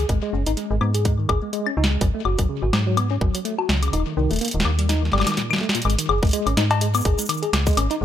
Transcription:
0.09 G#1 G#3, kick, closed hi-hat
0.23 G#3
0.33 F#1 C#4
0.46 G#1 D#4, closed hi-hat
0.57 G#3, closed hi-hat
0.70 G#1 G#3
0.81 G#2 B3, high woodblock
0.94 G#4, closed hi-hat
1.05 G#3, kick, closed hi-hat
1.18 D#3
1.29 G#1 G#4, kick, high woodblock
1.42 G#3
1.53 G#3, closed hi-hat
1.67 C#4, high woodblock
1.77 C#2 D#4
1.84 snare
1.91 G#3
2.01 G#1 F#3, kick, closed hi-hat
2.15 A3
2.25 F#1 F#4, high woodblock
2.39 G#1 F#3, kick, closed hi-hat
2.49 C#3
2.62 G#1 F#4
2.73 G#2 F#3, snare, high woodblock
2.87 F#3
2.97 B3, closed hi-hat, high woodblock
3.11 C#4
3.21 G#1 F#3, kick
3.35 F#3, closed hi-hat
3.45 A3, closed hi-hat
3.59 F#4, high woodblock
3.69 C#2 F#3, snare
3.83 C#3, closed hi-hat, high woodblock
3.88 high woodblock
3.93 D#1 D#4, closed hi-hat, high woodblock
4.00 high woodblock
4.07 D#3
4.17 C2 D#3
4.31 D#1 A3, closed hi-hat
4.33 closed hi-hat
4.36 closed hi-hat
4.39 A#3, closed hi-hat
4.41 closed hi-hat
4.45 closed hi-hat
4.48 closed hi-hat
4.51 D#1 D#3, closed hi-hat
4.60 snare
4.65 D#2 D#3, high woodblock
4.78 G3, closed hi-hat
4.89 D#4, snare, closed hi-hat
5.02 D#3, snare
5.12 G1 G3, snare, high woodblock
5.18 snare, high woodblock
5.21 snare
5.24 D#3, snare
5.27 snare, closed hi-hat, high woodblock
5.29 snare, high woodblock
5.34 A#2, snare
5.37 snare, closed hi-hat
5.42 snare
5.51 D#3, snare, high woodblock
5.56 snare
5.58 snare
5.60 A3, snare
5.63 snare
5.69 snare
5.75 A#2, closed hi-hat
5.82 G#1 G#3, closed hi-hat, high woodblock
5.90 closed hi-hat
5.99 D#3, closed hi-hat
6.09 F#1 G#4, high woodblock
6.23 G#1 G#3, kick, closed hi-hat
6.25 closed hi-hat
6.27 closed hi-hat
6.29 closed hi-hat
6.31 closed hi-hat
6.33 G#3, closed hi-hat
6.46 G#1 C#4, closed hi-hat, high woodblock
6.57 G#2 D#4, snare, closed hi-hat
6.71 G#3, closed hi-hat, cowbell, high woodblock
6.81 G#3, closed hi-hat
6.95 B3, closed hi-hat, high woodblock, shaker
6.97 shaker
6.99 shaker
7.01 shaker
7.03 G#1 G#4, kick, closed hi-hat, shaker
7.19 G#3, closed hi-hat, shaker
7.21 shaker
7.26 D#3, closed hi-hat, high woodblock, shaker
7.29 shaker
7.34 shaker
7.37 shaker
7.43 G#4, closed hi-hat
7.53 C#2 G#3, snare, closed hi-hat, high woodblock
7.67 G#3, kick, closed hi-hat, shaker
7.69 closed hi-hat
7.71 closed hi-hat
7.73 closed hi-hat
7.75 G#1 C#4, closed hi-hat
7.77 closed hi-hat, high woodblock
7.91 D#4, closed hi-hat
8.01 F#1 G#3

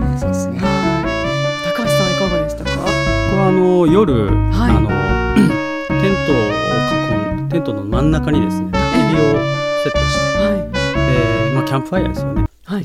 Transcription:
0.01 C#2 B3
0.22 F#2 C#4
0.63 C#2 C#4 A4
0.83 C#2 E4
1.03 A1 E4 C#5
1.24 C#3 D5
1.44 D4
1.85 C#2 D4 D5
2.05 C#2 C#4
2.25 A1 D4
2.65 C#2 C#4 B4
2.86 C#2 E4 C#5
3.06 G#1 E4
3.26 C#3
3.47 D#4
3.87 B1 D#4
4.08 C#2 C#4
4.28 G#1 D#4
4.69 C#2 D#4
4.89 C#2 F#4 A#4
5.09 A#1 F#4
5.29 C#3
5.49 D#4 C#5
5.90 C#2 D#4 C#5
6.10 C#2 C#4
6.30 A#1 D#4
6.50 D#5
6.70 C#2 B3
6.91 C#2 D#4
7.11 F#2 D#4
7.31 C#3
7.52 C#4
7.92 A#1 C#4
8.12 C#2 B3
8.32 F#2 D#4
8.73 C#2 C#4 A4
8.93 C#2 E4
9.13 A1 E4 C#5
9.34 C#3 D5
9.54 D4
9.94 C#2 D4 D5
10.14 C#2 C#4
10.34 A1 D4
10.74 C#2 C#4 B4
10.94 C#2 E4 C#5
11.15 G#1 E4
11.35 C#3
11.56 D#4
11.96 B1 D#4
12.16 C#2 C#4
12.36 G#1 D#4

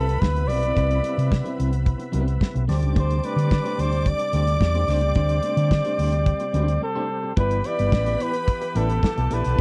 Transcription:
Already playing: C2 C3 G3 B3 E4 A4 B4 B5
0.08 muted clean electric guitar stroke, closed hi-hat
0.20 D2 B4, muted clean electric guitar stroke, kick, snare
0.36 muted clean electric guitar stroke, closed hi-hat
0.47 B1 G3 C4 E4 B4 D5, open hi-hat
0.63 G3 C4 E4 B4, closed hi-hat
0.76 C2 G3 C4 E4 B4, kick, closed hi-hat
0.91 closed hi-hat
1.03 G3 C4 E4 B4, closed hi-hat
1.17 C3 G3 C4 E4 B4, closed hi-hat
1.31 muted clean electric guitar stroke, kick, snare
1.44 G3 C4 E4 B4, closed hi-hat
1.58 C2 G3 C4 E4 B4, closed hi-hat
1.72 muted clean electric guitar stroke, closed hi-hat
1.86 kick, closed hi-hat
1.98 muted clean electric guitar stroke, closed hi-hat
2.12 C2 G3 C4 E4 B4, closed hi-hat
2.27 muted clean electric guitar stroke, closed hi-hat
2.40 muted clean electric guitar stroke, kick, snare
2.54 B1, muted clean electric guitar stroke, closed hi-hat
2.68 D2 C3 G3 A3 D4 G4 C5 D5 D6, snare, open hi-hat
2.81 C#2 A3 D4 G4 C5, closed hi-hat
2.95 D2 A3 D4 G4 C5, kick, closed hi-hat
3.10 closed hi-hat
3.23 A3 D4 G4 B4 C5, closed hi-hat
3.36 D3 A3 D4 G4 C5, closed hi-hat
3.50 muted clean electric guitar stroke, kick, snare
3.64 A3 D4 G4 C5, closed hi-hat
3.78 D2 A3 D4 G4 C5, closed hi-hat
3.92 muted clean electric guitar stroke, closed hi-hat
4.06 D5, kick, closed hi-hat
4.19 muted clean electric guitar stroke, closed hi-hat
4.33 D2 A3 D4 G4 C5, closed hi-hat
4.46 muted clean electric guitar stroke, closed hi-hat
4.61 E2, muted clean electric guitar stroke, kick, snare
4.75 A3 D4 G4 C5, closed hi-hat
4.88 C#2 A3 C4 D4 G4 C5, snare, open hi-hat
5.01 muted clean electric guitar stroke, closed hi-hat
5.15 D2 A3 D4 G4 C5, kick, closed hi-hat
5.29 closed hi-hat
5.43 A3 D4 G4 C5, closed hi-hat
5.57 D3 A3 D4 G4 C5, closed hi-hat
5.71 muted clean electric guitar stroke, kick, snare
5.85 A3 D4 G4 C5, closed hi-hat
5.98 D2 A3 D4 G4 C5, open hi-hat
6.12 muted clean electric guitar stroke, closed hi-hat
6.26 kick, closed hi-hat
6.40 muted clean electric guitar stroke, closed hi-hat
6.54 D2 A3 D4 G4 C5, closed hi-hat
6.68 muted clean electric guitar stroke, closed hi-hat
6.82 A4, muted clean electric guitar stroke
6.95 A3 D4 G4 C5
7.09 muted clean electric guitar stroke
7.23 muted clean electric guitar stroke
7.37 G1 E3 B3 E4 G4 B4 D5 B5, kick, closed hi-hat
7.51 closed hi-hat
7.64 B3 E4 G4 D5, closed hi-hat
7.79 G1 B3 E4 G4 D5, closed hi-hat
7.92 A1, kick, snare
8.06 B3 E4 G4 D5, closed hi-hat
8.20 B3 E4 G4 B4 D5, closed hi-hat
8.33 muted clean electric guitar stroke, closed hi-hat
8.48 kick, closed hi-hat
8.61 muted clean electric guitar stroke, closed hi-hat
8.75 A1 B3 E4 G4 A4 D5, closed hi-hat
8.89 muted clean electric guitar stroke, closed hi-hat
9.03 A4 A5, muted clean electric guitar stroke, kick, snare
9.17 B1, muted clean electric guitar stroke, closed hi-hat
9.31 A#1 B3 E4 G4 B4 D5, closed hi-hat
9.44 B1 E4 G4 D5, closed hi-hat

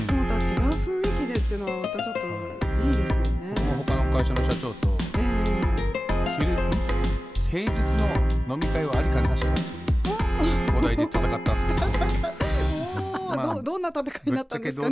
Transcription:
0.09 F1 F3 C4 G#4, kick, closed hi-hat
0.40 closed hi-hat
0.57 G1 F3 C4 G#4, kick
0.72 closed hi-hat
1.04 F1 F3 C4 G#4, snare, closed hi-hat
1.35 kick, snare
1.67 C5
1.84 D#5
1.99 F5
2.15 C5
2.61 C2 D#3 C4 G4, kick, closed hi-hat, high woodblock
2.93 closed hi-hat, cabasa
3.10 A#1 D#3 C4 G4, kick, high woodblock
3.25 closed hi-hat
3.56 G#1 D#3 C4 G4, snare, closed hi-hat, cabasa, high woodblock
3.88 C2 D#3 C4 G4, kick, closed hi-hat
4.19 kick, closed hi-hat, cabasa, high woodblock
4.36 C2 D#3 C4 G4, cross-stick
4.51 snare, closed hi-hat
4.83 kick, closed hi-hat, cabasa
4.99 snare
5.14 F1 F3 C4 G#4, kick, closed hi-hat, high woodblock
5.46 closed hi-hat, cabasa
5.62 G1 F3 C4 G#4, kick, high woodblock
5.77 A#4, closed hi-hat
5.94 C5
6.09 F1 F3 C4 G#4 D#5, closed hi-hat, cabasa, high woodblock
6.26 F5
6.40 F1 F3 C4 G#4 D#5, kick, closed hi-hat
6.58 C5
6.72 kick, snare, closed hi-hat, cabasa, high woodblock
6.89 G1 F3 C4 G#4, cross-stick
7.04 snare, closed hi-hat
7.35 F1, closed hi-hat, cabasa
7.67 C2 D#3 C4 G4, kick, closed hi-hat, high woodblock
7.99 closed hi-hat, cabasa
8.15 A#1 D#3 C4 G4, kick, high woodblock
8.30 closed hi-hat
8.61 G#1 D#3 C4 G4, snare, closed hi-hat, cabasa, high woodblock
8.93 C2 D#3 C4 G4, kick, closed hi-hat
9.25 kick, closed hi-hat, cabasa, high woodblock
9.41 C2 D#3 C4 G4, cross-stick
9.56 snare, closed hi-hat
9.88 kick, closed hi-hat, cabasa
10.05 snare
10.19 F1 F3 C4 G#4, kick, closed hi-hat, high woodblock
10.51 closed hi-hat, cabasa
10.68 G1 F3 C4 G#4, kick, high woodblock
10.83 closed hi-hat
11.14 F1 F3 C4 G#4, closed hi-hat, cabasa, high woodblock
11.46 F1 F3 C4 G#4, kick, closed hi-hat
11.77 kick, snare, closed hi-hat, cabasa, high woodblock
11.94 G1 F3 C4 G#4, cross-stick
12.09 snare, closed hi-hat
12.40 C2 D#3 C4 G4, kick, crash, high woodblock

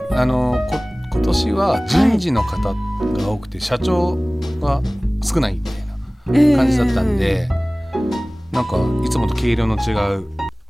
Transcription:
Already playing: C#5
0.10 G#1 D#5, brush sweep
0.53 D#5, kick
0.71 F#5, snare, hi-hat pedal
0.91 B1
1.12 A1 F#3 A#3 B3 D#4
1.33 D#2 G#5, brush sweep
1.74 F#5
1.94 D#2 F#5, snare, hi-hat pedal
2.36 B5, kick, crash
2.56 G#1, brush sweep
3.00 F#3 A#3 B3 D#4
3.18 snare, hi-hat pedal
3.61 snare
3.80 D#2 F#3 A#3 B3 D#4, brush sweep
4.41 snare, hi-hat pedal
4.62 B1
4.83 G1, snare
5.03 G#1, brush sweep
5.65 snare, hi-hat pedal
6.08 muted upright bass stroke
6.26 B1 F#3 A#3 B3 D#4, brush sweep
6.88 snare, hi-hat pedal
7.31 B2
7.49 E2 E5, brush sweep
7.93 F#3 G#3 B3 D#4 G#5
8.11 A#5, snare, hi-hat pedal
8.53 B5, snare, ride
8.73 B1 F#3 G#3 B3 D#4, brush sweep
9.17 A#5
9.35 snare, hi-hat pedal
9.77 G#5, snare
9.96 D#2 A#5, brush sweep
10.39 A#5

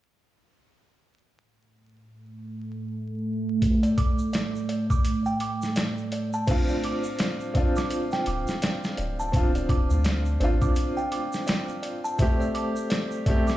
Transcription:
0.75 A3 A4
3.62 kick, closed hi-hat, shaker
3.83 D5, closed hi-hat, shaker
3.98 D6, kick, closed hi-hat
4.19 shaker
4.33 D5, snare, closed hi-hat, shaker
4.55 shaker
4.69 D5, closed hi-hat
4.90 D6, kick, shaker
5.05 closed hi-hat, shaker
5.26 G5, shaker
5.40 D6, closed hi-hat
5.62 snare, shaker
5.76 D5, snare, closed hi-hat, shaker
5.98 shaker
6.12 D5, closed hi-hat
6.33 A5, shaker
6.47 C4 D4 F4, kick, closed hi-hat, crash, shaker
6.68 D5, shaker
6.84 D6, closed hi-hat
7.04 shaker
7.19 D5, snare, closed hi-hat, shaker
7.40 shaker
7.54 C4 D4 F4 D5, kick, closed hi-hat
7.76 D6, snare, shaker
7.90 closed hi-hat, shaker
8.12 G5, snare, shaker
8.26 D1 D6, closed hi-hat
8.47 snare, shaker
8.62 D5, snare, closed hi-hat, shaker
8.84 snare, shaker
8.97 D1 D5, closed hi-hat
9.19 A5, shaker
9.32 C4 D4 F4, kick, closed hi-hat, shaker
9.55 D5, closed hi-hat, shaker
9.69 D6, kick, closed hi-hat
9.90 D2, shaker
10.04 D5, snare, closed hi-hat, shaker
10.26 shaker
10.40 A1 C4 D4 F4 D5, closed hi-hat
10.61 D6, kick, shaker
10.75 closed hi-hat, shaker
10.97 G5, shaker
11.12 D6, closed hi-hat
11.33 snare, shaker
11.47 D5, snare, closed hi-hat, shaker
11.68 shaker
11.83 D5, closed hi-hat
12.04 A5, shaker
12.18 A3 C4 G4, kick, closed hi-hat, shaker
12.40 D5, shaker
12.54 D6, closed hi-hat
12.76 shaker
12.90 D5, snare, closed hi-hat, shaker
13.11 shaker
13.26 A3 C4 G4 D5, kick, closed hi-hat
13.47 D6, snare, shaker

